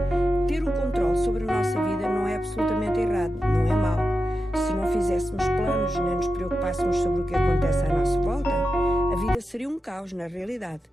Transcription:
Already playing: upright bass F#1
0.11 grand piano F4
0.66 grand piano C#4
0.94 grand piano F4
1.48 upright bass G#1, grand piano F#4
1.76 grand piano D#4
2.04 grand piano F#4
2.58 grand piano D#4
2.87 grand piano F4
3.42 upright bass G#1, grand piano F#4
3.70 grand piano D#4
3.97 grand piano F#4
4.53 grand piano D#4
4.82 grand piano F4
5.38 upright bass F#1, grand piano F#4
5.67 grand piano C#4, glockenspiel C#6
5.95 grand piano F4
6.51 grand piano C#4
6.78 grand piano F4
7.34 upright bass F#1, grand piano F#4
7.62 grand piano C#4
7.90 grand piano F4
8.45 grand piano C#4, glockenspiel A#5
8.65 glockenspiel C#6
8.73 grand piano F4
9.28 upright bass G#1, grand piano F#4

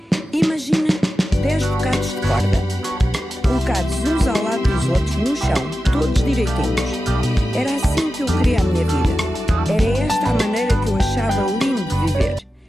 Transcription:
0.12 snare
0.42 snare
0.73 snare
0.89 snare
1.03 snare
1.19 snare
1.31 fingered electric bass G1, tine electric piano G3 B3 D4 F#4 B4, string section G4 F#5 B5, vibraphone D5, kick, closed hi-hat
1.50 closed hi-hat
1.62 clean electric guitar F#3 B3 D4 F#4, closed hi-hat
1.78 tine electric piano G3 B3 D4 F#4 B4, closed hi-hat
1.93 cross-stick, closed hi-hat
2.08 muted clean electric guitar stroke, closed hi-hat
2.22 fingered electric bass G1, clean electric guitar F#3 B3 D4 F#4, open hi-hat
2.39 fingered electric bass G2, muted clean electric guitar stroke, closed hi-hat
2.53 fingered electric bass F#2, muted clean electric guitar stroke, kick, closed hi-hat
2.70 closed hi-hat
2.83 clean electric guitar F#3 B3 D4 F#4, cross-stick, closed hi-hat
3.00 fingered electric bass B1, muted clean electric guitar stroke, kick, closed hi-hat
3.14 cross-stick, closed hi-hat
3.30 muted clean electric guitar stroke, closed hi-hat
3.44 fingered electric bass C2, tine electric piano G3 B3 C4 E4 G4, clean electric guitar G3 B3 E4 G4, string section G4 E5 C6, vibraphone E5, kick, open hi-hat
3.60 muted clean electric guitar stroke, closed hi-hat
3.75 closed hi-hat
3.92 cross-stick, closed hi-hat
4.04 clean electric guitar G3 B3 E4 G4, closed hi-hat
4.19 tine electric piano G3 B3 C4 E4 A#4, kick, closed hi-hat
4.29 tine electric piano G4
4.35 cross-stick, closed hi-hat
4.51 muted clean electric guitar stroke, closed hi-hat
4.64 fingered electric bass C2, clean electric guitar G3 B3 E4 G4, kick, open hi-hat
4.81 fingered electric bass C3, muted clean electric guitar stroke, closed hi-hat
4.94 fingered electric bass D2, muted clean electric guitar stroke, kick, closed hi-hat
5.11 muted clean electric guitar stroke, closed hi-hat
5.26 cross-stick, closed hi-hat
5.41 fingered electric bass C2, clean electric guitar G3 B3 E4 G4, closed hi-hat
5.55 cross-stick, closed hi-hat
5.72 muted clean electric guitar stroke, closed hi-hat
5.84 fingered electric bass C2, tine electric piano G3 B3 C4 E4 B4, clean electric guitar G3 B3 E4 G4, kick, closed hi-hat
6.02 muted clean electric guitar stroke, closed hi-hat
6.16 fingered electric bass B1, tine electric piano G3 B3 D#4 A4 D5, string section G4 D#5 B5, kick, closed hi-hat
6.33 closed hi-hat
6.46 clean electric guitar D#3 A3 D4 G4, vibraphone F5, closed hi-hat
6.62 tine electric piano G3 B3 D#4 A4 D5, closed hi-hat
6.77 cross-stick, closed hi-hat
6.92 muted clean electric guitar stroke, closed hi-hat
7.06 fingered electric bass B1, clean electric guitar D#3 A3 D4 G4, closed hi-hat
7.23 fingered electric bass B2, muted clean electric guitar stroke, closed hi-hat
7.37 fingered electric bass A2, muted clean electric guitar stroke, kick, closed hi-hat
7.53 muted clean electric guitar stroke, closed hi-hat
7.68 closed hi-hat
7.83 fingered electric bass D2, clean electric guitar D#3 A3 D4 G4, kick, closed hi-hat
7.97 cross-stick, closed hi-hat
8.14 muted clean electric guitar stroke, closed hi-hat
8.26 fingered electric bass F2, clean electric guitar D#3 A3 D4 G4, tine electric piano G3 B3 D4 D#4 A4, closed hi-hat
8.44 muted clean electric guitar stroke, kick, closed hi-hat
8.58 fingered electric bass E2, tine electric piano G3 D4 E4 F#4 A4, string section F#4 D5 A5, kick, closed hi-hat
8.75 cross-stick, closed hi-hat
8.88 clean electric guitar G3 D4 F#4 A4, closed hi-hat
9.04 tine electric piano F#3 D4 E4 F#4 A4, kick, closed hi-hat
9.10 tine electric piano G3
9.19 vibraphone E5, cross-stick, closed hi-hat
9.34 muted clean electric guitar stroke, closed hi-hat
9.48 fingered electric bass E2, clean electric guitar G3 D4 F#4 A4, kick, closed hi-hat
9.66 fingered electric bass E3, muted clean electric guitar stroke, closed hi-hat
9.78 fingered electric bass G1, tine electric piano F#3 G3 B3 D4 A#4, string section D4 B4 G5, muted clean electric guitar stroke, kick, closed hi-hat
9.87 tine electric piano B4
9.95 muted clean electric guitar stroke, closed hi-hat
10.10 grand piano A5, muted fingered electric bass stroke, closed hi-hat
10.26 fingered electric bass A1, clean electric guitar B3 D4 F#4 B4, closed hi-hat
10.39 cross-stick, closed hi-hat
10.56 muted clean electric guitar stroke, closed hi-hat
10.69 fingered electric bass G#1, tine electric piano G3 B3 D4 F#4 B4, clean electric guitar B3 D4 F#4 B4, kick, closed hi-hat
10.86 muted clean electric guitar stroke, closed hi-hat
10.99 fingered electric bass G1, tine electric piano G3 B3 D4 F#4 B4, string section B4 B5, grand piano G5, kick, closed hi-hat
11.17 closed hi-hat
11.29 tine electric piano F#3 G3 B3 D4 B4, clean electric guitar B3 D4 F#4 B4, grand piano G5, closed hi-hat
11.48 closed hi-hat
11.61 cross-stick, closed hi-hat
11.76 muted clean electric guitar stroke, closed hi-hat
11.90 fingered electric bass F#1, clean electric guitar B3 D4 F#4 B4, closed hi-hat
12.07 muted clean electric guitar stroke, closed hi-hat
12.15 grand piano C#5
12.20 grand piano D5, muted clean electric guitar stroke, kick, closed hi-hat

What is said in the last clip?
Imagina 10 bocados de corda, colocados uns ao lado dos outros no chão, todos direitinhos. Era assim que eu queria a minha vida. Era esta a maneira que eu achava lindo de viver.